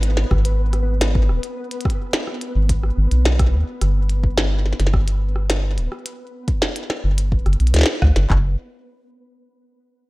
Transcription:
Already playing: analog synth bass G#1, synth texture B3 B4
0.03 closed hi-hat
0.17 snare
0.31 analog synth bass G#1, kick, cross-stick
0.45 closed hi-hat
0.73 cross-stick, closed hi-hat
1.01 snare, closed hi-hat
1.15 kick
1.29 analog synth bass D#1, cross-stick
1.43 closed hi-hat
1.71 closed hi-hat
1.81 closed hi-hat
1.85 kick, cross-stick
1.90 closed hi-hat
2.13 snare, closed hi-hat
2.27 cross-stick
2.41 closed hi-hat
2.55 analog synth bass G#1
2.69 kick, closed hi-hat
2.83 cross-stick
2.97 analog synth bass G#1
3.11 analog synth bass B1, closed hi-hat
3.25 snare
3.39 kick, cross-stick, closed hi-hat
3.53 analog synth bass D#2
3.81 analog synth bass G1, cross-stick, closed hi-hat
4.10 closed hi-hat
4.24 kick
4.38 cross-stick, snare
4.66 snare
4.73 snare
4.80 analog synth bass G1, snare, closed hi-hat
4.87 snare
4.94 kick, cross-stick
5.08 closed hi-hat
5.36 cross-stick
5.50 snare, closed hi-hat
5.78 analog synth bass D1, closed hi-hat
5.92 cross-stick
6.06 closed hi-hat
6.48 kick, closed hi-hat
6.62 snare
6.76 closed hi-hat
6.90 cross-stick, snare
7.04 analog synth bass G1
7.18 closed hi-hat
7.32 kick
7.46 analog synth bass G1, cross-stick, closed hi-hat
7.53 closed hi-hat
7.60 analog synth bass B1, closed hi-hat
7.67 closed hi-hat
7.74 analog synth bass D2, snare, closed hi-hat
7.76 snare
7.79 snare
7.81 snare
7.83 snare
7.86 snare
8.02 analog synth bass D2, kick, cross-stick
8.16 analog synth bass G1, snare, closed hi-hat
8.30 analog synth bass F#1, kick, clap

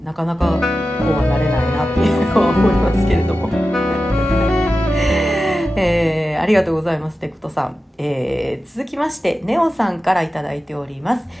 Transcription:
0.40 upright bass D2, nylon-string guitar D3 F#3 C#4 E4, string section F#4 C#5 E5
0.62 tenor saxophone B3
0.99 upright bass A1, nylon-string guitar A3 D#4, tenor saxophone C#4
1.18 upright bass B1, nylon-string guitar B2, tenor saxophone D#4, string section A4 B4 C5 D#5
1.57 upright bass D#2, tenor saxophone B3
1.96 upright bass E2, nylon-string guitar E3 B3 D4 G4, tenor saxophone B3, string section D4 E5
2.35 nylon-string guitar B3 D4 G4
2.54 upright bass B1, nylon-string guitar G3 C#4 F#4
2.73 upright bass A1, nylon-string guitar A2, string section C#4 F#5
2.93 nylon-string guitar G3 C#4 F#4
3.12 upright bass E2
3.50 upright bass D2, nylon-string guitar D3 F#3 C#4 E4, string section F#4 C#5 E5
3.73 tenor saxophone B3
4.10 upright bass A1, tenor saxophone C#4
4.29 upright bass A1, nylon-string guitar A2 F#3 C#4 E4
4.49 tenor saxophone F#4
4.68 upright bass A1, tenor saxophone E4
4.87 tenor saxophone D4
5.07 upright bass D2, nylon-string guitar D3 F#3 E4
5.46 nylon-string guitar F#3 E4
5.65 upright bass A1
5.85 upright bass A1, nylon-string guitar A2
6.04 nylon-string guitar F#3 C#4 E4
6.24 upright bass A1

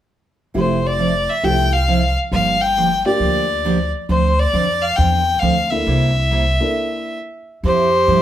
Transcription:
0.54 upright bass F1, steel-string acoustic guitar F3 C4 E4 A4, upright piano A3 E4 F4 G4, fiddle C5
0.87 fiddle D5
0.98 steel-string acoustic guitar F3 C4 E4 A4
1.30 fiddle E5
1.43 upright bass C2, steel-string acoustic guitar F3 C4 E4 A4, upright piano A3 E4 F4 G4, fiddle G5
1.73 fiddle F5
1.88 steel-string acoustic guitar F3 C4 E4 A4
2.32 upright bass G1, steel-string acoustic guitar D3 F3 A#3 D4 G4, fiddle F5
2.62 fiddle G5
2.77 steel-string acoustic guitar D3 F3 A#3 D4 G4
3.05 upright piano A#3 D4 F4 G4, fiddle D5
3.20 upright bass D2, steel-string acoustic guitar D3 F3 A#3 D4 G4
3.65 steel-string acoustic guitar D3 F3 A#3 D4 G4
4.09 upright bass D2, steel-string acoustic guitar D3 F3 C4 D4 A4, fiddle C5
4.39 fiddle D5
4.53 upright bass F2, steel-string acoustic guitar D3 F3 C4 D4 A4
4.82 fiddle F5
4.96 upright bass E2, steel-string acoustic guitar D3 F3 C4 D4 A4, fiddle G5
5.40 upright bass D2, steel-string acoustic guitar D3 F3 C4 D4 A4, fiddle F5
5.70 upright piano A#3 D4 E4 A4, fiddle E5
5.86 upright bass C2, steel-string acoustic guitar C3 G3 A#3 E4 G4
6.31 steel-string acoustic guitar C3 G3 A#3 E4 G4
6.60 upright piano A#3 D4 E4 A4
7.63 upright bass F2, steel-string acoustic guitar F3 C4 E4 A4, clarinet G4, fiddle C5
8.07 upright bass G2, steel-string acoustic guitar F3 C4 E4 A4

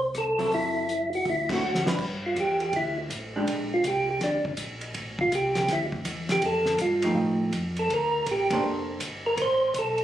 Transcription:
Already playing: tonewheel organ C2
0.15 tonewheel organ A4, cross-stick, closed hi-hat
0.38 hollow-body jazz guitar F#3 C4 E4 A4, open hi-hat
0.51 tonewheel organ F#1 E4, kick, open hi-hat
0.89 closed hi-hat
1.13 tonewheel organ F#4, open hi-hat
1.25 tonewheel organ D2, kick, open hi-hat
1.29 tonewheel organ E4
1.49 hollow-body jazz guitar D3 A3 C4 F#4, tonewheel organ F#4, kick, crash
1.75 snare
1.87 hollow-body jazz guitar G3 D4 E4 B4, snare
1.99 tonewheel organ G2, kick, crash
2.26 tonewheel organ F4
2.36 tonewheel organ E2, kick, hi-hat pedal, ride
2.40 tonewheel organ G4
2.60 tonewheel organ G4, ride
2.73 tonewheel organ D2 E4, kick, ride
3.10 tonewheel organ A1, kick, hi-hat pedal, ride
3.36 hollow-body jazz guitar G#3 D4 G4
3.47 tonewheel organ A#1, kick, ride
3.74 tonewheel organ F4
3.84 tonewheel organ C2 G4, kick, hi-hat pedal, ride
4.11 tonewheel organ G4
4.20 tonewheel organ D2 D4, kick, snare, ride
4.45 tonewheel organ D2, kick
4.57 tonewheel organ A#1, kick, hi-hat pedal, ride
4.81 ride
4.94 tonewheel organ A1, kick, ride
5.19 tonewheel organ F4, kick
5.32 tonewheel organ C2 G4, kick, hi-hat pedal, ride
5.55 tonewheel organ G4, snare, ride
5.68 tonewheel organ D2, kick, snare, ride
5.73 tonewheel organ E4
5.92 kick
6.05 tonewheel organ E2, kick, hi-hat pedal, ride
6.29 tonewheel organ G4, snare, ride
6.42 tonewheel organ F2, kick, ride
6.46 tonewheel organ A4
6.66 snare
6.78 tonewheel organ G2 F4, kick, hi-hat pedal, ride
7.02 hollow-body jazz guitar F3 A3 D#4 G4, ride
7.15 tonewheel organ A2, kick
7.52 tonewheel organ F2, kick, hi-hat pedal, ride
7.76 tonewheel organ A4, ride
7.90 tonewheel organ D2, kick, ride
7.94 tonewheel organ A#4
8.26 tonewheel organ A1, kick, hi-hat pedal, ride
8.31 tonewheel organ G4
8.50 hollow-body jazz guitar A#3 D4 A4 C5, kick, ride
8.63 tonewheel organ F1, kick
9.00 tonewheel organ G1, kick, hi-hat pedal, ride
9.26 tonewheel organ A#4
9.37 tonewheel organ A1, kick, ride
9.42 tonewheel organ C5
9.74 tonewheel organ B1, kick, hi-hat pedal, ride
9.79 tonewheel organ A4
9.98 ride

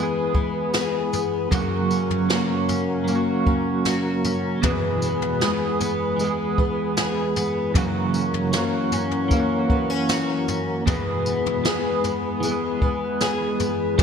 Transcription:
Already playing: twelve-string acoustic guitar E2 G#3 B3, tonewheel organ E3 G#3 B3 G#4 B4, clean electric guitar E3 G#3
0.00 clean electric guitar B3 G#4
0.34 twelve-string acoustic guitar B3, kick
0.73 twelve-string acoustic guitar G#4, snare, tambourine
1.13 twelve-string acoustic guitar B3, floor tom, tambourine
1.51 clean electric guitar F#2 C#3 F#3 A#3 C#4 F#4, twelve-string acoustic guitar F#2, tonewheel organ C#3 F#3 A#3 F#4 A#4, kick, floor tom, tambourine
1.91 twelve-string acoustic guitar C#4, tambourine
2.10 floor tom
2.29 clean electric guitar F#3 A#3 C#4, twelve-string acoustic guitar A#3, snare, tambourine
2.34 clean electric guitar F#4
2.69 twelve-string acoustic guitar C#4, floor tom, tambourine
3.04 clean electric guitar F#3, twelve-string acoustic guitar A#3, tambourine
3.09 clean electric guitar A#3 C#4
3.15 clean electric guitar F#4
3.47 twelve-string acoustic guitar C#4, kick
3.85 twelve-string acoustic guitar F#4, snare, tambourine
4.25 twelve-string acoustic guitar C#4, floor tom, tambourine
4.62 clean electric guitar E2 B2 E3 G#3 B3 G#4, twelve-string acoustic guitar E2, tonewheel organ E3 G#3 B3 G#4 B4, kick, floor tom, tambourine
5.02 twelve-string acoustic guitar B3, tambourine
5.22 floor tom
5.40 clean electric guitar E3 G#3 B3, twelve-string acoustic guitar G#3, snare, tambourine
5.45 clean electric guitar G#4
5.81 twelve-string acoustic guitar B3, floor tom, tambourine
6.16 clean electric guitar E3, twelve-string acoustic guitar G#3, tambourine
6.21 clean electric guitar G#3 B3
6.27 clean electric guitar G#4
6.58 twelve-string acoustic guitar B3, kick
6.97 twelve-string acoustic guitar G#4, snare, tambourine
7.36 twelve-string acoustic guitar B3, floor tom, tambourine
7.74 clean electric guitar F#2 C#3 E3 A#3 C#4 F#4, twelve-string acoustic guitar F#2, tonewheel organ A#3 C#4 F#4 A#4, kick, floor tom, tambourine
8.14 twelve-string acoustic guitar C#4, tambourine
8.34 floor tom
8.52 clean electric guitar E3 A#3 C#4, twelve-string acoustic guitar A#3, snare, tambourine
8.57 clean electric guitar F#4
8.92 twelve-string acoustic guitar C#4, floor tom, tambourine
9.11 floor tom
9.28 clean electric guitar E3, twelve-string acoustic guitar A#3, kick, tambourine
9.33 clean electric guitar A#3 C#4
9.40 clean electric guitar F#4
9.70 twelve-string acoustic guitar B3, kick
9.90 twelve-string acoustic guitar C#4
10.09 twelve-string acoustic guitar F#4, snare, tambourine
10.48 twelve-string acoustic guitar C#4, floor tom, tambourine
10.86 clean electric guitar E2 B2 E3 G#3 B3 G#4, twelve-string acoustic guitar E2, tonewheel organ E3 G#3 B3 G#4 B4, kick, floor tom, tambourine
11.26 twelve-string acoustic guitar B3, tambourine
11.46 floor tom
11.64 clean electric guitar E3 G#3 B3, twelve-string acoustic guitar G#3, snare, tambourine
11.69 clean electric guitar G#4
12.04 twelve-string acoustic guitar B3, floor tom, tambourine
12.40 clean electric guitar E3, twelve-string acoustic guitar G#3, tambourine
12.44 clean electric guitar G#3 B3
12.52 clean electric guitar G#4
12.82 twelve-string acoustic guitar B3, kick
13.21 twelve-string acoustic guitar G#4, snare, tambourine
13.60 twelve-string acoustic guitar B3, floor tom, tambourine
13.98 twelve-string acoustic guitar F#2, tonewheel organ C#3 F#3 A#3 F#4 A#4, clean electric guitar F#3, kick, floor tom, tambourine

